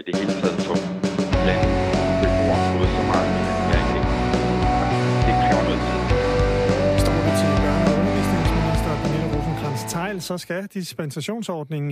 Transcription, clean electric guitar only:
1.32 F#2 C#3 E3 A3 C#4 F#4
2.23 E3 A3 C#4 F#4
2.52 F#2 C#3 E3 A3 C#4 F#4
3.12 E3 A3 C#4 F#4
3.42 E3 A3 C#4 F#4
3.72 B2 F#3 A3 D4 F#4
4.61 A3 D4 F#4
4.90 B2 F#3 A3 D4 F#4
5.50 F#3 A3 D4 F#4
5.79 A3 D4 F#4
6.09 G2 D3 G3 B3 D4 G4
6.98 G3 B3 D4 G4
7.27 G2 D3 G3 B3 D4 G4
7.85 G3 B3 D4 G4
8.16 G3 B3 D4 G4
8.43 A2 E3 B3 E4 A4
9.32 B3 E4 A4
9.60 A2 E3 B3 E4 A4
10.20 E3 B3 E4 A4
10.50 B3 E4 A4

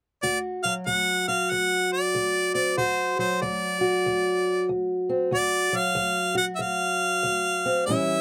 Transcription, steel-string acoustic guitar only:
0.23 D2 F#4
0.65 F#3
0.87 D2
1.28 F#4
1.51 D2
2.15 D2
2.55 C4
2.77 D2 F#4
3.19 F#3
3.42 D2
3.81 F#4
4.06 D2
4.69 D2
5.09 C4
5.31 D2 F#4
5.73 F#3
5.95 D2
6.35 F#4
6.59 D2
7.23 D2
7.66 C4
7.88 A2 E3 G3 C#4 E4

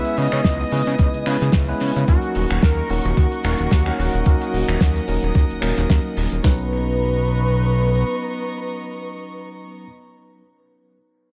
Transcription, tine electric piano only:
Already playing: G#3 B3 C#4 E4 B4
0.71 G#3 B3 C#4 E4 B4
1.26 G#3 B3 C#4 E4 B4
1.68 G#3 B3 C#4 E4 B4
2.07 F#3 A#3 C#4 D#4 A#4
2.89 F#3 A#3 C#4 D#4 A#4
3.44 F#3 A#3 C#4 D#4 A#4
3.87 F#3 A#3 C#4 D#4 A#4
4.25 F#3 A#3 C#4 D#4 A#4
5.07 F#3 A#3 C#4 D#4 A#4
5.61 F#3 A#3 C#4 D#4 A#4
6.43 F#3 B3 C#4 D#4 B4

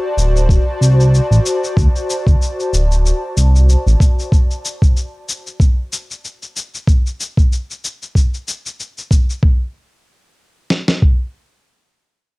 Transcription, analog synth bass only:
0.17 D1
0.81 C2
1.31 A1
1.77 D2
2.27 D2
2.73 D1
3.37 C2
3.87 A1

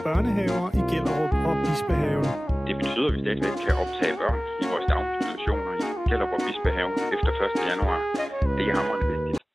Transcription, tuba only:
0.15 A#1
0.73 C2
1.32 C#2
1.90 G#1
2.49 C#2
3.09 C#2
8.42 C#2
9.02 D#2

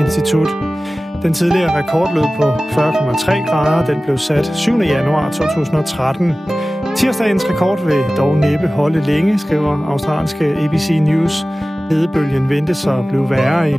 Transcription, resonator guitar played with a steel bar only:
Already playing: A4
0.45 G4
1.51 A5
1.68 G5
1.88 E5
2.05 A5
2.23 A5
2.41 D#5
2.59 A5
2.78 A5
2.94 D#5
3.14 A5
3.30 A5
3.47 D#5
3.66 D#5
4.89 D5
5.41 E5
6.49 C5
6.85 A4
7.39 C5
7.91 C5
8.09 C5
8.42 E5
13.37 D5

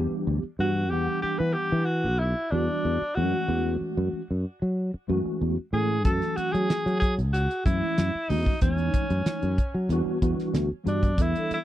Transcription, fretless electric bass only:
0.11 muted fretless electric bass stroke
0.27 D2
0.43 muted fretless electric bass stroke
0.59 G2
0.91 E2
1.24 muted fretless electric bass stroke
1.40 E3
1.72 E3
2.04 B1
2.52 E2
2.85 E2
3.02 muted fretless electric bass stroke
3.17 F#2
3.48 E2
3.81 muted fretless electric bass stroke
3.97 F#2
4.13 muted fretless electric bass stroke
4.31 F#2
4.62 F#3
4.94 muted fretless electric bass stroke
5.09 F#2
5.26 muted fretless electric bass stroke
5.41 E2
5.58 muted fretless electric bass stroke
5.73 A2
6.05 F#2
6.37 muted fretless electric bass stroke
6.54 F#3
6.86 F#3
7.18 C#2
7.66 F#2
7.99 F#2
8.15 muted fretless electric bass stroke
8.30 E2
8.62 E2
9.10 F#2
9.26 muted fretless electric bass stroke
9.43 F#2
9.75 F#3
9.89 E2
10.06 muted fretless electric bass stroke
10.22 E2
10.38 muted fretless electric bass stroke
10.54 D2
10.71 muted fretless electric bass stroke
10.86 G2
11.18 E2
11.51 muted fretless electric bass stroke

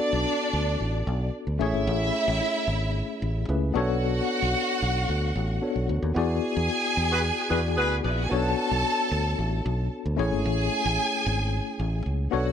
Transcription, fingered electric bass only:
0.13 B1
0.53 D2
0.80 A1
1.07 B1
1.47 D2
1.61 A1
1.74 G#1
1.87 A1
2.28 A1
2.68 G#1
3.22 A1
3.49 C#2
3.75 B1
4.42 B1
4.82 B1
5.09 D2
5.36 A1
5.76 B1
5.89 D2
6.02 D#2
6.16 E2
6.57 E2
6.97 E2
7.51 E2
7.78 D2
8.04 A#1
8.31 B1
8.71 B1
9.11 D2
9.39 A1
9.66 B1
10.06 D2
10.19 A1
10.32 G#1
10.46 A1
10.85 A1
11.26 G#1
11.79 A1
12.06 C#2
12.33 B1

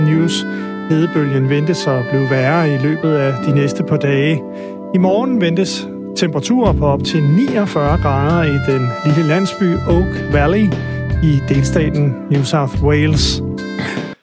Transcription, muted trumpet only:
Already playing: A4
0.19 B4
0.59 A4
1.00 A4
1.40 C5
1.80 D5
3.03 E5
7.10 C5
8.31 F5
8.71 E5
9.92 D5
10.74 D5
11.14 C5
13.58 C5

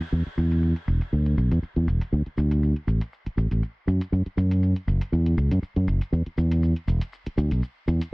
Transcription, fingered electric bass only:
0.12 E2
0.26 muted fingered electric bass stroke
0.37 E2
0.88 E1
1.13 D2
1.37 B1
1.51 E2
1.62 muted fingered electric bass stroke
1.76 E2
1.87 E1
2.12 D2
2.26 muted fingered electric bass stroke
2.37 D2
2.87 A1
3.26 muted fingered electric bass stroke
3.37 A1
3.51 A1
3.87 F#2
4.12 F#2
4.26 muted fingered electric bass stroke
4.37 F#2
4.87 F#1
5.12 E2
5.37 C#2
5.51 F#2
5.62 muted fingered electric bass stroke
5.76 F#2
5.87 F#1
6.12 E2
6.26 muted fingered electric bass stroke
6.38 E2
6.88 E1
7.26 muted fingered electric bass stroke
7.37 D2
7.51 B1
7.88 E2

